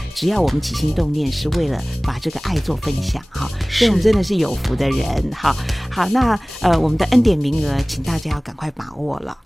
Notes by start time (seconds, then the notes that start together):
0.11 closed hi-hat
0.22 open hi-hat
0.36 B1, closed hi-hat
0.48 kick, clap, closed hi-hat
0.63 closed hi-hat
0.74 B1, open hi-hat, high woodblock
0.88 F#1, closed hi-hat
1.00 kick, closed hi-hat
1.14 closed hi-hat
1.26 F#1, open hi-hat
1.41 B1, closed hi-hat
1.52 kick, clap, closed hi-hat
1.67 closed hi-hat
1.79 open hi-hat
1.93 closed hi-hat
2.04 F#1, kick, closed hi-hat, high woodblock
2.18 closed hi-hat
2.30 open hi-hat
2.45 F#1, closed hi-hat
2.56 kick, clap, closed hi-hat
2.71 closed hi-hat
2.83 F#1, open hi-hat, high woodblock
2.97 F#2, closed hi-hat
3.08 kick, closed hi-hat
3.23 closed hi-hat
3.35 C#2, open hi-hat
3.49 F#1, closed hi-hat
3.61 kick, clap, closed hi-hat
3.75 closed hi-hat
3.87 open hi-hat
4.02 closed hi-hat
4.13 B1, kick, closed hi-hat, high woodblock
4.28 closed hi-hat
4.39 open hi-hat
4.54 B1, closed hi-hat
4.65 kick, clap, closed hi-hat
4.80 closed hi-hat
4.91 B1, open hi-hat, high woodblock
5.05 F#1, closed hi-hat
5.17 kick, closed hi-hat
5.32 closed hi-hat
5.43 F#1, open hi-hat
5.58 B1, closed hi-hat
5.70 kick, clap, closed hi-hat
5.84 closed hi-hat
5.96 open hi-hat
6.10 closed hi-hat
6.21 A1, kick, closed hi-hat, high woodblock
6.36 closed hi-hat
6.48 open hi-hat
6.62 A1, closed hi-hat
6.73 kick, clap, closed hi-hat
6.89 closed hi-hat
7.00 A1, open hi-hat, high woodblock
7.14 A2, closed hi-hat
7.26 kick, closed hi-hat
7.41 closed hi-hat
7.52 E1, open hi-hat
7.66 A1, closed hi-hat
7.79 kick, clap, closed hi-hat
7.93 closed hi-hat
8.04 A1, open hi-hat
8.19 closed hi-hat
8.31 B1, kick, closed hi-hat, high woodblock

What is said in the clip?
只要我们起心动念是为了把这个爱做分享，哈，所以我们真的是有福的人。好，好，那呃，我们的恩典名额，请大家要赶快把握了。